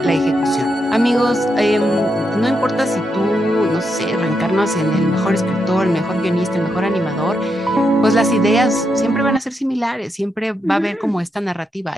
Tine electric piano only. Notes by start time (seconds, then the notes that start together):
Already playing: F#4
0.06 C#4
0.43 G#5
1.10 F#5
1.15 B4
1.81 C#5
1.98 E5
4.94 F#3
7.67 B5
7.77 C#4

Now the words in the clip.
La ejecución. Amigos, em, no importa si tú, no sé, reencarnas en el mejor escritor, el mejor guionista, el mejor animador, pues las ideas siempre van a ser similares, siempre va a haber como esta narrativa.